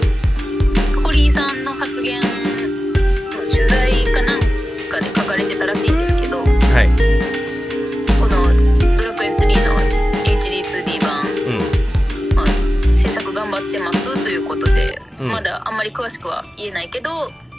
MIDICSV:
0, 0, Header, 1, 5, 480
1, 0, Start_track
1, 0, Tempo, 731707
1, 16, Time_signature, 4, 2, 24, 8
1, 9784, End_track
2, 0, Start_track
2, 0, Title_t, "Clean electric guitar"
2, 0, Program_c, 0, 27
2, 1941, Note_on_c, 0, 67, 83
2, 2324, Note_on_c, 0, 70, 89
2, 2331, Note_off_c, 0, 67, 0
2, 2427, Note_off_c, 0, 70, 0
2, 2427, Note_on_c, 0, 72, 106
2, 2662, Note_off_c, 0, 72, 0
2, 2667, Note_on_c, 0, 70, 88
2, 3355, Note_off_c, 0, 70, 0
2, 3868, Note_on_c, 0, 65, 84
2, 4245, Note_on_c, 0, 68, 88
2, 4254, Note_off_c, 0, 65, 0
2, 4557, Note_off_c, 0, 68, 0
2, 4591, Note_on_c, 0, 70, 90
2, 5517, Note_off_c, 0, 70, 0
2, 5788, Note_on_c, 0, 65, 77
2, 6170, Note_on_c, 0, 68, 86
2, 6174, Note_off_c, 0, 65, 0
2, 6266, Note_off_c, 0, 68, 0
2, 6274, Note_on_c, 0, 70, 103
2, 6512, Note_off_c, 0, 70, 0
2, 6514, Note_on_c, 0, 68, 82
2, 7199, Note_off_c, 0, 68, 0
2, 9621, Note_on_c, 0, 67, 87
2, 9784, Note_off_c, 0, 67, 0
2, 9784, End_track
3, 0, Start_track
3, 0, Title_t, "Vibraphone"
3, 0, Program_c, 1, 11
3, 236, Note_on_c, 1, 62, 81
3, 260, Note_on_c, 1, 65, 71
3, 285, Note_on_c, 1, 67, 86
3, 1182, Note_off_c, 1, 62, 0
3, 1195, Note_off_c, 1, 65, 0
3, 1207, Note_off_c, 1, 67, 0
3, 1207, Note_on_c, 1, 62, 72
3, 1218, Note_on_c, 1, 65, 66
3, 1232, Note_on_c, 1, 67, 76
3, 1558, Note_off_c, 1, 62, 0
3, 1564, Note_off_c, 1, 65, 0
3, 1571, Note_off_c, 1, 67, 0
3, 1585, Note_on_c, 1, 62, 90
3, 1597, Note_on_c, 1, 65, 80
3, 1610, Note_on_c, 1, 67, 102
3, 1918, Note_off_c, 1, 62, 0
3, 1924, Note_off_c, 1, 65, 0
3, 1931, Note_off_c, 1, 67, 0
3, 2153, Note_on_c, 1, 63, 90
3, 2170, Note_on_c, 1, 67, 76
3, 2186, Note_on_c, 1, 68, 78
3, 2203, Note_on_c, 1, 70, 97
3, 3472, Note_off_c, 1, 63, 0
3, 3480, Note_off_c, 1, 67, 0
3, 3488, Note_off_c, 1, 68, 0
3, 3497, Note_off_c, 1, 70, 0
3, 3508, Note_on_c, 1, 63, 98
3, 3516, Note_on_c, 1, 67, 85
3, 3524, Note_on_c, 1, 68, 84
3, 3532, Note_on_c, 1, 70, 97
3, 3840, Note_off_c, 1, 63, 0
3, 3844, Note_off_c, 1, 67, 0
3, 3848, Note_off_c, 1, 68, 0
3, 3852, Note_off_c, 1, 70, 0
3, 4076, Note_on_c, 1, 60, 77
3, 4100, Note_on_c, 1, 62, 74
3, 4125, Note_on_c, 1, 68, 84
3, 5022, Note_off_c, 1, 60, 0
3, 5035, Note_off_c, 1, 62, 0
3, 5047, Note_off_c, 1, 68, 0
3, 5048, Note_on_c, 1, 60, 67
3, 5062, Note_on_c, 1, 62, 61
3, 5073, Note_on_c, 1, 68, 74
3, 5399, Note_off_c, 1, 60, 0
3, 5406, Note_off_c, 1, 62, 0
3, 5412, Note_off_c, 1, 68, 0
3, 5430, Note_on_c, 1, 60, 88
3, 5442, Note_on_c, 1, 62, 77
3, 5453, Note_on_c, 1, 68, 97
3, 5761, Note_off_c, 1, 60, 0
3, 5767, Note_off_c, 1, 62, 0
3, 5772, Note_off_c, 1, 68, 0
3, 5995, Note_on_c, 1, 63, 81
3, 6012, Note_on_c, 1, 79, 73
3, 6028, Note_on_c, 1, 68, 82
3, 6046, Note_on_c, 1, 70, 93
3, 7313, Note_off_c, 1, 63, 0
3, 7321, Note_off_c, 1, 79, 0
3, 7329, Note_off_c, 1, 68, 0
3, 7338, Note_off_c, 1, 70, 0
3, 7352, Note_on_c, 1, 63, 96
3, 7360, Note_on_c, 1, 67, 90
3, 7367, Note_on_c, 1, 68, 88
3, 7376, Note_on_c, 1, 70, 106
3, 7682, Note_off_c, 1, 63, 0
3, 7686, Note_off_c, 1, 67, 0
3, 7689, Note_off_c, 1, 68, 0
3, 7694, Note_off_c, 1, 70, 0
3, 7921, Note_on_c, 1, 62, 83
3, 7945, Note_on_c, 1, 65, 72
3, 7970, Note_on_c, 1, 67, 89
3, 8865, Note_off_c, 1, 62, 0
3, 8877, Note_off_c, 1, 65, 0
3, 8889, Note_off_c, 1, 67, 0
3, 8889, Note_on_c, 1, 62, 69
3, 8901, Note_on_c, 1, 65, 66
3, 8914, Note_on_c, 1, 67, 79
3, 9240, Note_off_c, 1, 62, 0
3, 9246, Note_off_c, 1, 65, 0
3, 9252, Note_off_c, 1, 67, 0
3, 9270, Note_on_c, 1, 62, 88
3, 9283, Note_on_c, 1, 65, 82
3, 9295, Note_on_c, 1, 67, 93
3, 9601, Note_off_c, 1, 62, 0
3, 9608, Note_off_c, 1, 65, 0
3, 9614, Note_off_c, 1, 67, 0
3, 9784, End_track
4, 0, Start_track
4, 0, Title_t, "Sub bass"
4, 0, Program_c, 2, 38
4, 397, Note_on_c, 2, 27, 99
4, 717, Note_off_c, 2, 27, 0
4, 739, Note_on_c, 2, 34, 92
4, 862, Note_off_c, 2, 34, 0
4, 1935, Note_on_c, 2, 29, 97
4, 2059, Note_off_c, 2, 29, 0
4, 2317, Note_on_c, 2, 29, 96
4, 2638, Note_off_c, 2, 29, 0
4, 2658, Note_on_c, 2, 27, 89
4, 2781, Note_off_c, 2, 27, 0
4, 4237, Note_on_c, 2, 34, 94
4, 4557, Note_off_c, 2, 34, 0
4, 4576, Note_on_c, 2, 32, 88
4, 4700, Note_off_c, 2, 32, 0
4, 5297, Note_on_c, 2, 32, 91
4, 5420, Note_off_c, 2, 32, 0
4, 5440, Note_on_c, 2, 29, 89
4, 5526, Note_off_c, 2, 29, 0
4, 5540, Note_on_c, 2, 34, 97
4, 5754, Note_off_c, 2, 34, 0
4, 5777, Note_on_c, 2, 29, 94
4, 5900, Note_off_c, 2, 29, 0
4, 6159, Note_on_c, 2, 29, 90
4, 6478, Note_off_c, 2, 29, 0
4, 6498, Note_on_c, 2, 27, 90
4, 6621, Note_off_c, 2, 27, 0
4, 8077, Note_on_c, 2, 27, 94
4, 8398, Note_off_c, 2, 27, 0
4, 8420, Note_on_c, 2, 34, 94
4, 8542, Note_off_c, 2, 34, 0
4, 9618, Note_on_c, 2, 29, 93
4, 9741, Note_off_c, 2, 29, 0
4, 9784, End_track
5, 0, Start_track
5, 0, Title_t, "Drums"
5, 16, Note_on_c, 9, 36, 107
5, 16, Note_on_c, 9, 51, 82
5, 82, Note_off_c, 9, 36, 0
5, 82, Note_off_c, 9, 51, 0
5, 156, Note_on_c, 9, 36, 90
5, 222, Note_off_c, 9, 36, 0
5, 256, Note_on_c, 9, 51, 55
5, 322, Note_off_c, 9, 51, 0
5, 396, Note_on_c, 9, 36, 86
5, 461, Note_off_c, 9, 36, 0
5, 492, Note_on_c, 9, 51, 80
5, 503, Note_on_c, 9, 38, 98
5, 558, Note_off_c, 9, 51, 0
5, 568, Note_off_c, 9, 38, 0
5, 734, Note_on_c, 9, 51, 58
5, 800, Note_off_c, 9, 51, 0
5, 887, Note_on_c, 9, 38, 41
5, 953, Note_off_c, 9, 38, 0
5, 974, Note_on_c, 9, 51, 86
5, 1040, Note_off_c, 9, 51, 0
5, 1215, Note_on_c, 9, 51, 64
5, 1280, Note_off_c, 9, 51, 0
5, 1356, Note_on_c, 9, 51, 41
5, 1422, Note_off_c, 9, 51, 0
5, 1454, Note_on_c, 9, 51, 79
5, 1464, Note_on_c, 9, 38, 98
5, 1519, Note_off_c, 9, 51, 0
5, 1530, Note_off_c, 9, 38, 0
5, 1606, Note_on_c, 9, 38, 45
5, 1672, Note_off_c, 9, 38, 0
5, 1694, Note_on_c, 9, 51, 63
5, 1760, Note_off_c, 9, 51, 0
5, 1935, Note_on_c, 9, 36, 101
5, 1935, Note_on_c, 9, 51, 81
5, 2000, Note_off_c, 9, 51, 0
5, 2001, Note_off_c, 9, 36, 0
5, 2076, Note_on_c, 9, 51, 43
5, 2142, Note_off_c, 9, 51, 0
5, 2175, Note_on_c, 9, 51, 61
5, 2241, Note_off_c, 9, 51, 0
5, 2316, Note_on_c, 9, 36, 82
5, 2382, Note_off_c, 9, 36, 0
5, 2417, Note_on_c, 9, 51, 81
5, 2427, Note_on_c, 9, 38, 108
5, 2483, Note_off_c, 9, 51, 0
5, 2493, Note_off_c, 9, 38, 0
5, 2568, Note_on_c, 9, 38, 43
5, 2634, Note_off_c, 9, 38, 0
5, 2659, Note_on_c, 9, 51, 56
5, 2725, Note_off_c, 9, 51, 0
5, 2809, Note_on_c, 9, 38, 50
5, 2875, Note_off_c, 9, 38, 0
5, 2896, Note_on_c, 9, 36, 103
5, 2897, Note_on_c, 9, 51, 83
5, 2961, Note_off_c, 9, 36, 0
5, 2963, Note_off_c, 9, 51, 0
5, 3138, Note_on_c, 9, 46, 75
5, 3204, Note_off_c, 9, 46, 0
5, 3288, Note_on_c, 9, 38, 40
5, 3354, Note_off_c, 9, 38, 0
5, 3378, Note_on_c, 9, 51, 72
5, 3389, Note_on_c, 9, 38, 103
5, 3444, Note_off_c, 9, 51, 0
5, 3454, Note_off_c, 9, 38, 0
5, 3530, Note_on_c, 9, 38, 37
5, 3596, Note_off_c, 9, 38, 0
5, 3620, Note_on_c, 9, 51, 63
5, 3686, Note_off_c, 9, 51, 0
5, 3771, Note_on_c, 9, 38, 46
5, 3837, Note_off_c, 9, 38, 0
5, 3856, Note_on_c, 9, 36, 109
5, 3857, Note_on_c, 9, 51, 88
5, 3921, Note_off_c, 9, 36, 0
5, 3923, Note_off_c, 9, 51, 0
5, 3996, Note_on_c, 9, 36, 82
5, 4062, Note_off_c, 9, 36, 0
5, 4096, Note_on_c, 9, 51, 60
5, 4162, Note_off_c, 9, 51, 0
5, 4236, Note_on_c, 9, 36, 83
5, 4301, Note_off_c, 9, 36, 0
5, 4335, Note_on_c, 9, 51, 83
5, 4345, Note_on_c, 9, 38, 107
5, 4400, Note_off_c, 9, 51, 0
5, 4411, Note_off_c, 9, 38, 0
5, 4577, Note_on_c, 9, 51, 61
5, 4642, Note_off_c, 9, 51, 0
5, 4727, Note_on_c, 9, 38, 40
5, 4792, Note_off_c, 9, 38, 0
5, 4814, Note_on_c, 9, 51, 84
5, 4880, Note_off_c, 9, 51, 0
5, 5054, Note_on_c, 9, 51, 66
5, 5119, Note_off_c, 9, 51, 0
5, 5197, Note_on_c, 9, 51, 42
5, 5263, Note_off_c, 9, 51, 0
5, 5296, Note_on_c, 9, 51, 73
5, 5307, Note_on_c, 9, 38, 100
5, 5362, Note_off_c, 9, 51, 0
5, 5372, Note_off_c, 9, 38, 0
5, 5449, Note_on_c, 9, 38, 43
5, 5514, Note_off_c, 9, 38, 0
5, 5537, Note_on_c, 9, 51, 62
5, 5603, Note_off_c, 9, 51, 0
5, 5775, Note_on_c, 9, 36, 108
5, 5775, Note_on_c, 9, 51, 89
5, 5841, Note_off_c, 9, 36, 0
5, 5841, Note_off_c, 9, 51, 0
5, 5916, Note_on_c, 9, 51, 41
5, 5982, Note_off_c, 9, 51, 0
5, 6018, Note_on_c, 9, 51, 55
5, 6083, Note_off_c, 9, 51, 0
5, 6157, Note_on_c, 9, 36, 84
5, 6222, Note_off_c, 9, 36, 0
5, 6257, Note_on_c, 9, 51, 77
5, 6267, Note_on_c, 9, 38, 106
5, 6322, Note_off_c, 9, 51, 0
5, 6333, Note_off_c, 9, 38, 0
5, 6408, Note_on_c, 9, 38, 41
5, 6474, Note_off_c, 9, 38, 0
5, 6497, Note_on_c, 9, 51, 56
5, 6563, Note_off_c, 9, 51, 0
5, 6648, Note_on_c, 9, 38, 48
5, 6714, Note_off_c, 9, 38, 0
5, 6737, Note_on_c, 9, 36, 108
5, 6738, Note_on_c, 9, 51, 86
5, 6803, Note_off_c, 9, 36, 0
5, 6803, Note_off_c, 9, 51, 0
5, 6980, Note_on_c, 9, 46, 78
5, 7045, Note_off_c, 9, 46, 0
5, 7127, Note_on_c, 9, 38, 41
5, 7193, Note_off_c, 9, 38, 0
5, 7219, Note_on_c, 9, 51, 82
5, 7229, Note_on_c, 9, 38, 99
5, 7284, Note_off_c, 9, 51, 0
5, 7295, Note_off_c, 9, 38, 0
5, 7367, Note_on_c, 9, 38, 35
5, 7433, Note_off_c, 9, 38, 0
5, 7456, Note_on_c, 9, 51, 67
5, 7522, Note_off_c, 9, 51, 0
5, 7609, Note_on_c, 9, 38, 45
5, 7675, Note_off_c, 9, 38, 0
5, 7697, Note_on_c, 9, 36, 106
5, 7698, Note_on_c, 9, 51, 86
5, 7763, Note_off_c, 9, 36, 0
5, 7764, Note_off_c, 9, 51, 0
5, 7837, Note_on_c, 9, 36, 89
5, 7903, Note_off_c, 9, 36, 0
5, 7936, Note_on_c, 9, 51, 61
5, 8002, Note_off_c, 9, 51, 0
5, 8076, Note_on_c, 9, 36, 90
5, 8142, Note_off_c, 9, 36, 0
5, 8172, Note_on_c, 9, 51, 85
5, 8183, Note_on_c, 9, 38, 103
5, 8238, Note_off_c, 9, 51, 0
5, 8248, Note_off_c, 9, 38, 0
5, 8415, Note_on_c, 9, 51, 63
5, 8481, Note_off_c, 9, 51, 0
5, 8567, Note_on_c, 9, 38, 42
5, 8633, Note_off_c, 9, 38, 0
5, 8657, Note_on_c, 9, 51, 80
5, 8722, Note_off_c, 9, 51, 0
5, 8896, Note_on_c, 9, 51, 69
5, 8961, Note_off_c, 9, 51, 0
5, 9037, Note_on_c, 9, 51, 41
5, 9103, Note_off_c, 9, 51, 0
5, 9134, Note_on_c, 9, 51, 75
5, 9145, Note_on_c, 9, 38, 104
5, 9200, Note_off_c, 9, 51, 0
5, 9210, Note_off_c, 9, 38, 0
5, 9286, Note_on_c, 9, 38, 44
5, 9351, Note_off_c, 9, 38, 0
5, 9374, Note_on_c, 9, 51, 62
5, 9440, Note_off_c, 9, 51, 0
5, 9615, Note_on_c, 9, 36, 104
5, 9615, Note_on_c, 9, 51, 86
5, 9681, Note_off_c, 9, 36, 0
5, 9681, Note_off_c, 9, 51, 0
5, 9757, Note_on_c, 9, 51, 42
5, 9784, Note_off_c, 9, 51, 0
5, 9784, End_track
0, 0, End_of_file